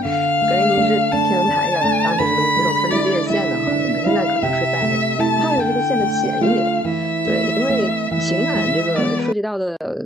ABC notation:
X:1
M:6/8
L:1/16
Q:3/8=52
K:Am
V:1 name="Violin"
f6 a6 | b4 d2 e4 f2 | e4 a2 g4 f2 | e6 e4 d B |]
V:2 name="Nylon-string guitar"
D,2 A,2 [A,D]2 [A,D]2 D2 [A,D]2 | D,2 ^G,2 [G,E]2 [G,E]2 D2 [G,E]2 | C,2 A,2 [A,E]2 D,2 A,2 [A,F]2 | E,2 A,2 [A,C]2 E,2 ^G,2 [G,B,]2 |]